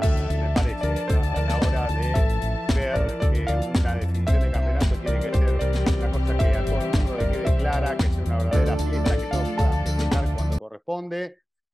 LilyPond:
<<
  \new Staff \with { instrumentName = "Electric grand piano" } { \time 4/4 \key d \minor \tempo 4 = 113 <a' e''>4. <bes' d''>8 <a' c''>8 <bes' d''>4 r8 | <a' e''>4. <bes' d''>8 <a' d''>8 <d'' f''>4 r8 | <c'' e''>4. <bes' d''>8 <g' c''>8 <bes' d''>4 r8 | <c'' e''>4. <bes' d''>8 <c'' e''>4 r4 |
<a' d''>4 <a' d''>8 <d'' f''>8 <f'' a''>4. r8 | }
  \new Staff \with { instrumentName = "Analog polysynth" } { \time 4/4 \key d \minor r1 | r1 | r1 | r1 |
<d a d' f' a'>8. <d a d' f' a'>16 r8 <d a d' f' a'>16 r2 r16 | }
  \new Staff \with { instrumentName = "String section" } { \time 4/4 \key d \minor << { <f a''>1~ | <f a''>1 | <e g g'>1~ | <e g g'>1 |
<f a a'>1 | } \\ { d'1 | e1 | c'1~ | c'1 |
d'1 | } >> }
  \new Staff \with { instrumentName = "Fingered electric bass" } { \clef bass \time 4/4 \key d \minor d,8 d,8 a,,8 d,8 d,8 d,8 d,8 d,8 | a,,8 a,,8 a,,8 a,,8 d,8 d,8 f,8 f,8 | c,8 c,8 g,,8 c,8 c,8 c,8 c,8 c,8 | g,,8 g,,8 g,,8 g,,8 c,8 c,8 e,8 e,8 |
d,8 d,8 a,,8 d,8 d,8 d,8 d,8 d,8 | }
  \new DrumStaff \with { instrumentName = "Drums" } \drummode { \time 4/4 <cymc hh bd>16 hh16 hh8 <hh bd sn>16 hh16 hh16 hh16 <hh bd>16 hh16 hh16 <hh sn>16 <hh bd sn>16 hh16 hh16 hh16 | <hh bd>16 hh16 hh8 <hh bd sn>16 hh16 <hh bd>16 hh16 <hh bd>16 hh16 hh16 hh16 <hh bd sn>16 hh16 hh16 hh16 | <hh bd>16 hh16 hh8 <hh bd sn>16 hh16 hh16 hh16 <hh bd>16 hh16 hh16 <hh sn>16 <hh bd sn>16 hh16 hh16 hh16 | <hh bd>16 hh16 hh16 hh16 <hh bd sn>16 hh16 <hh bd>16 hh16 <hh bd>16 hh16 hh16 hh16 <hh bd sn>16 hh16 hh16 hh16 |
<hh bd tamb>16 <hh tamb>16 <hh tamb>16 tamb16 <hh bd sn tamb>16 <hh tamb>16 <hh tamb>16 <hh tamb>16 <hh bd tamb>16 <hh tamb>16 <hh tamb>16 <hh sn tamb>16 <hh bd sn tamb>16 hh16 <hh tamb>16 <hh tamb>16 | }
>>